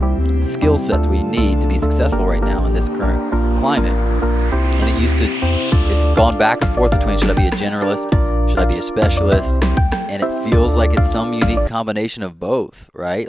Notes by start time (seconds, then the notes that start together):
Already playing: C2 C3 C4 E4 G4, downlifter
0.02 G3 C4 E4 G4
0.17 D2
0.62 E2 G3 C4 E4 G4
0.92 D2 D3 A3 D4 F4 A4, riser
1.37 C2 A3 D4 F4 A4
1.82 D2 A3 D4 F4 A4
2.12 G1 A#3 D4 G4 A#4
2.42 A#3 D4 G4 A#4
2.57 A1
3.02 A#1 A#3 D4 G4 A#4
3.32 A#1 A#3 D4 F4 A#4
3.77 A1 A#3 D4 F4 A#4
4.22 A#1 A#3 D4 F4 A#4
4.52 C2 C3 C4 E4 G4 C5
4.82 C4 E4 G4 C5
4.97 D2
5.42 E2 C4 E4 G4 C5
5.72 D2 D4 F4 A4 D5, kick, closed hi-hat
6.17 D2 D4 F4 A4 D5 F5, kick
6.32 closed hi-hat
6.62 A1 D4 F4 A4 D5 F5, kick, cross-stick, snare
6.77 D5
6.92 G1 D4 G4 A#4 D5 F5, kick, closed hi-hat
7.22 D4 G4 A#4 D5, cross-stick, snare
7.37 A1 G5, kick
7.52 cross-stick, snare, closed hi-hat
7.82 D4 G4 A#4 D5
8.12 A#1 D4 F4 A#4 D5, kick, closed hi-hat
8.57 A#1 D4 F4 A#4 D5 F5
8.72 closed hi-hat
9.02 F2 D4 F4 A#4 D5 F5, kick
9.17 D5
9.32 C2 C4 E4 G4 C5 E5, kick, closed hi-hat
9.62 C4 E4 G4 C5, cross-stick, snare
9.77 D2 G5, kick
9.92 G5, cross-stick, snare, closed hi-hat
10.22 C4 E4 G4 C5 E5
10.52 D2 D4 F4 A4 D5, kick, closed hi-hat
10.97 D2 D4 F4 A4 D5 F5, kick
11.12 closed hi-hat
11.41 A1 D4 F4 A4 D5 F5, kick, cross-stick, snare
11.57 D5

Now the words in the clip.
skill sets we need to be successful right now in this current climate. And it used to, it's gone back and forth between should I be a generalist? Should I be a specialist? And it feels like it's some unique combination of both, right?